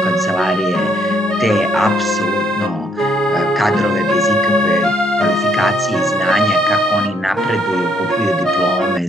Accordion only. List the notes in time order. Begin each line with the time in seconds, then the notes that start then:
Already playing: C#5
0.38 D#5
0.74 C#5
1.30 D#5
1.49 C#5
1.85 C5
2.97 G#4
3.72 C5
4.07 C#5
4.83 F5
5.19 D#5
5.94 C#5
6.29 D#5
7.37 A#4
8.09 C#5
8.45 D#5
8.80 C#5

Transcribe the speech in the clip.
kancelarije te apsolutno e, kadrove bez ikakve kvalifikacije i znanja, kako oni napreduju, kupuju diplome,